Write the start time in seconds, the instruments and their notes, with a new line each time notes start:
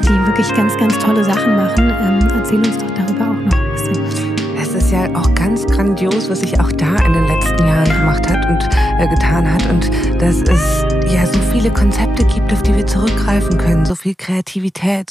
Already playing: clean electric guitar C4
0.02 analog synth pad G#2 C#3 A#3 F4 G#4, clean electric guitar G#3 F4, kick, closed hi-hat
0.07 pedal steel guitar A#4
0.46 clean electric guitar C#4, pedal steel guitar C5, closed hi-hat
0.90 clean electric guitar G#3, pedal steel guitar C#5, snare, closed hi-hat
1.33 clean electric guitar C#4, pedal steel guitar D#5, closed hi-hat
1.77 clean electric guitar F4, pedal steel guitar F5, kick, closed hi-hat
2.21 clean electric guitar C#4, kick, closed hi-hat
2.64 clean electric guitar G#3, snare, closed hi-hat
3.07 clean electric guitar C#4, closed hi-hat
3.51 clean electric guitar D#3 G4, analog synth pad A#3 D#4 G4, pedal steel guitar C#5, kick, closed hi-hat
3.94 clean electric guitar C#4, closed hi-hat
4.37 clean electric guitar A#3, snare, closed hi-hat
4.80 clean electric guitar C#4, kick, closed hi-hat
5.24 clean electric guitar G4, kick, closed hi-hat
5.68 clean electric guitar C#4, kick, closed hi-hat
6.11 clean electric guitar A#3, snare, closed hi-hat
6.55 clean electric guitar C#4, kick, closed hi-hat
6.98 analog synth bass G#1, analog synth pad C3 G#3 D#4 F4, clean electric guitar D#3 G#4, pedal steel guitar C5, kick, closed hi-hat
7.41 clean electric guitar C4, closed hi-hat
7.46 pedal steel guitar D#5
7.85 analog synth bass G#1, clean electric guitar G#3, snare, closed hi-hat
7.90 pedal steel guitar F5
8.28 analog synth bass G#1, clean electric guitar C4, closed hi-hat
8.34 pedal steel guitar G5
8.72 analog synth bass G#1, clean electric guitar G#4, kick, closed hi-hat
8.77 pedal steel guitar G#5
9.16 analog synth bass G#1, clean electric guitar C4, kick, closed hi-hat
9.59 analog synth bass G#1, clean electric guitar G#3, snare, closed hi-hat
10.03 analog synth bass G#1, clean electric guitar C4, closed hi-hat
10.46 analog synth bass G#1, clean electric guitar D#3 G4, analog synth pad G4, kick, closed hi-hat
10.51 pedal steel guitar D#5
10.90 clean electric guitar C4, closed hi-hat
11.34 analog synth bass G#1, clean electric guitar G#3, snare, closed hi-hat
11.76 analog synth bass G#1, clean electric guitar C4, kick, closed hi-hat
12.20 analog synth bass G#1, clean electric guitar G4, kick, closed hi-hat
12.64 analog synth bass G#1, clean electric guitar C4, kick, closed hi-hat
13.07 analog synth bass G#1, clean electric guitar G#3, snare, closed hi-hat
13.50 analog synth bass G#1, clean electric guitar C4, closed hi-hat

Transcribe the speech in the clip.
Die wirklich ganz, ganz tolle Sachen machen. Ähm, erzähl uns doch darüber auch noch ein bisschen was. Es ist ja auch ganz grandios, was sich auch da in den letzten Jahren ja. gemacht hat und äh, getan hat. Und dass es ja so viele Konzepte gibt, auf die wir zurückgreifen können, so viel Kreativität,